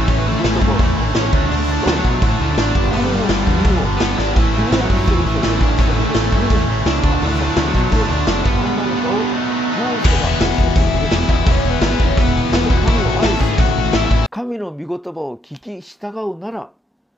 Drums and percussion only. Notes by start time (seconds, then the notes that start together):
0.08 kick, open hi-hat
0.44 snare, open hi-hat
0.61 kick
0.79 kick, open hi-hat
1.14 snare, open hi-hat
1.33 kick
1.52 open hi-hat
1.87 snare, open hi-hat
2.05 kick
2.22 kick, open hi-hat
2.57 snare, open hi-hat
2.75 kick
2.93 open hi-hat
3.29 snare, open hi-hat
3.47 kick
3.65 kick, open hi-hat
4.00 snare, open hi-hat
4.18 snare
4.36 kick, open hi-hat
4.72 snare, open hi-hat
4.90 kick
5.07 kick, open hi-hat
5.43 snare, open hi-hat
5.61 kick
5.78 kick, open hi-hat
6.14 snare, open hi-hat
6.32 kick
6.50 kick, open hi-hat
6.86 snare, open hi-hat
7.04 kick
7.22 open hi-hat
7.56 snare, open hi-hat
7.75 kick
7.92 kick, open hi-hat
8.27 snare, open hi-hat
8.46 kick
10.04 kick, crash
10.40 snare, open hi-hat
10.58 kick
10.75 kick, open hi-hat
11.11 snare, open hi-hat
11.29 kick
11.46 kick, open hi-hat
11.81 snare, open hi-hat
12.00 kick
12.17 kick, open hi-hat
12.53 snare, open hi-hat
12.70 kick
12.87 kick, open hi-hat
13.22 snare, open hi-hat
13.41 kick
13.58 kick, open hi-hat
13.93 snare, open hi-hat
14.11 kick